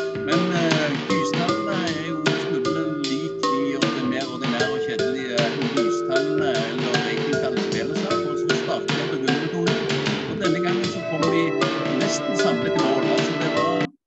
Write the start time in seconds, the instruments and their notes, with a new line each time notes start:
Already playing: sub bass A1, synth bell D4 E4 G4
0.15 kick
0.31 synth bell E4, snare, closed hi-hat
0.55 snare
0.71 snare, closed hi-hat
0.95 snare
1.10 synth bell D4, kick, closed hi-hat
1.34 snare
1.48 synth bell E4, kick, closed hi-hat
1.72 snare
1.87 kick, closed hi-hat
2.26 synth bell G4, snare, closed hi-hat
2.65 sub bass A1, synth bell E4, kick, closed hi-hat
3.04 closed hi-hat
3.43 synth bell D4, closed hi-hat
3.82 synth bell E4, snare, closed hi-hat
4.05 kick
4.21 closed hi-hat
4.44 snare
4.60 sub bass E1, synth bell A4, kick, closed hi-hat
4.99 synth bell G4, kick, closed hi-hat
5.38 snare, closed hi-hat
5.62 snare
5.77 sub bass A1, synth bell F4, closed hi-hat
6.15 synth bell G4, closed hi-hat
6.38 kick
6.55 snare, closed hi-hat
6.78 snare
6.94 synth bell A4, snare, closed hi-hat
7.17 snare
7.33 synth bell G4, kick, closed hi-hat
7.57 snare
7.72 kick, closed hi-hat
7.96 snare
8.10 synth bell F4, kick, closed hi-hat
8.49 synth bell G4, snare, closed hi-hat
8.88 sub bass A1, snare, closed hi-hat
9.28 synth bell A4, snare, closed hi-hat
9.66 sub bass E2, synth bell G4, snare, closed hi-hat
9.89 snare, closed hi-hat
10.06 snare, closed hi-hat
10.28 kick
10.44 sub bass D1, synth bell F4, closed hi-hat
10.69 snare
10.84 sub bass E1, string section D3 E5, kick, closed hi-hat
11.20 tine electric piano D4 E4, synth bell D4, kick, closed hi-hat
11.28 tine electric piano G4
11.61 synth bell E4, snare, closed hi-hat
11.85 snare
12.01 sub bass A1, snare, closed hi-hat
12.39 synth bell G4, closed hi-hat
12.62 kick
12.76 tine electric piano D4, synth bell E4, closed hi-hat
12.80 tine electric piano E4 G4, snare
13.03 snare
13.18 snare, closed hi-hat
13.41 snare
13.56 synth bell D4, kick, closed hi-hat
13.81 snare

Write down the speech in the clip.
Men uh, gystallene er jo snublende lik de mer ordinære og kjedelige lystallene eller ratingtallene som vi ellers har. Og så starter vi etter Gunde-metoden. Og denne gangen så kom vi nesten samlet i mål. Altså det var